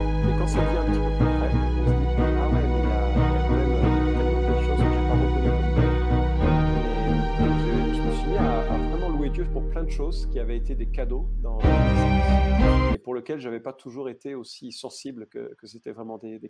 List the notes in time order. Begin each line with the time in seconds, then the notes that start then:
Already playing: G#1 D#3 D#4 G#4 B4 G#5
0.22 G#2 D#3 B3
0.55 G#2 D#3 D#4
0.87 G#2 D#3 D#4
1.20 B1 B2 D#3 D#4 F#4 B4
1.53 B2 D#3 D#4
1.85 B2 D#3 B3 F#5
2.18 B2 D#3 D#4
2.51 B2 D#3 D#4
2.83 B2 D#3 B3
3.16 B2 D#3 D#4
3.49 B2 D#3 D#4
3.82 B1 B2 D#3 D#4
4.14 B2 D#3 D#4
4.47 B2 D#3 B3
4.79 B2 D#3 D#4
5.12 B2 D#3 D#4
5.45 B2 D#3 B3
5.77 B2 D#3 D#4
6.10 B2 D#3 D#4
6.42 D#1 D#2 D#3 D#4 G4 A#4 G5
6.74 D#2 D#3 D#4
7.07 D#2 D#3 A#3
7.40 D#2 D#3 D#4
7.73 D#2 D#3 D#4
8.05 D#2 D#3 A#3
8.38 D#2 D#3 D#4
8.70 D#2 D#3 D#4
11.63 C2 D#3 G3 C4 D#4 G4 C5 G5, taiko, sub drop
11.96 C2 D#3 D#4 C5
12.29 C2 D#3 D#4 G4 D#5
12.61 C2 D#3 C4 D#4 G4 C6, taiko